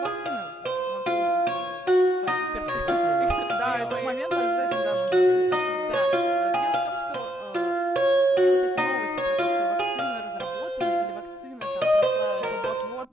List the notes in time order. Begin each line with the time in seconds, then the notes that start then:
0.05 G#4
0.26 F5
0.65 C5
1.06 F4
1.47 C#5
1.87 F#4
2.27 D#4
2.68 C#5
2.88 F4
3.30 G#4
3.50 F5
3.91 C5
4.31 F4
4.71 C#5
5.12 F#4
5.52 D#4
5.93 C#5
6.13 F4
6.54 G#4
6.74 F5
7.14 C5
7.55 F4
7.96 C#5
8.37 F#4
8.78 D#4
9.18 C#5
9.39 F4
9.79 G#4
9.99 F5
10.40 C5
10.81 F4
11.61 C#5
11.82 D#5
12.02 C5
12.43 A#4
12.64 C5